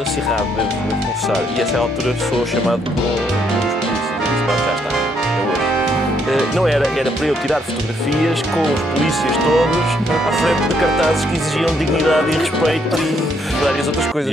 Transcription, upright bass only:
0.06 C2
0.38 F1
0.70 G1
1.02 A1
1.35 G1
1.55 muted upright bass stroke
1.68 C2
1.99 A#1
2.32 A1
2.63 G1
2.97 C2
3.29 G2
3.61 F2
3.92 D#2
4.25 A#1
4.57 D2
4.90 C2
5.10 muted upright bass stroke
5.22 A#1
5.42 muted upright bass stroke
5.55 F1
5.87 G1
6.19 A1
6.51 A#1
6.83 C2
7.03 muted upright bass stroke
7.16 D#2
7.47 F2
7.80 A2
8.12 A#2
8.44 G2
8.76 F2
9.08 C2
9.41 B1
9.73 A#1
10.06 G#1
10.38 G1
10.70 F1
11.03 G1
11.35 A1
11.67 C#2
12.00 D2
12.11 C2
12.22 A1
12.32 F#2
12.64 A2
12.97 D3
13.29 G2
13.62 F2
13.93 D#2

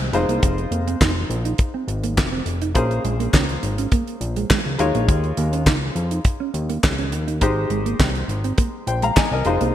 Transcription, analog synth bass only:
0.00 C2
0.13 F1
0.29 C2
0.43 F1
0.71 F1
1.01 F1
1.30 A#1
1.88 G#1
2.17 F1
2.46 F1
2.75 A#1
3.04 A#1
3.33 C#2
3.63 G#1
4.21 A#1
4.66 C#2
4.79 D#2
4.95 A#1
5.09 D#2
5.37 D#2
5.66 C#2
5.95 F2
6.54 D#2
6.84 C#2
7.12 D#2
7.42 G#1
7.70 G#1
8.00 C2
8.28 G#1
8.87 A#1
9.31 C2
9.46 F1
9.61 C2

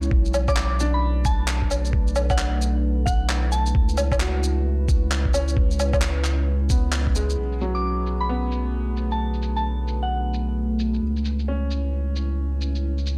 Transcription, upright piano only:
Already playing: C#4
0.80 D4
4.21 F#4
5.34 C#4
6.71 B3
7.16 G#3
7.62 F#3
8.29 B3
11.48 C#4

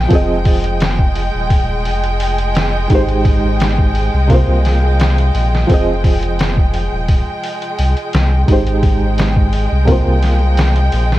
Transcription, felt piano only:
Already playing: C3 A#3 F4 C5
0.08 F3 C4
0.13 G#4 D#5
2.87 G#3 D#4
2.92 G4 C5
4.27 C3 A#3
4.32 F4 C5
5.67 F3 C4
5.71 G#4 D#5
8.46 G#3 D#4
8.50 G4 C5
9.85 C3 A#3
9.89 F4 C5

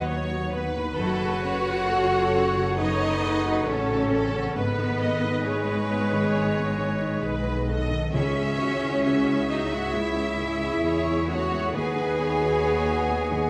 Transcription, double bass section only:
Already playing: D#2
0.99 F#1
3.67 A1
4.56 G#1
7.23 B1
8.14 C#2
10.84 E2
11.74 D#2

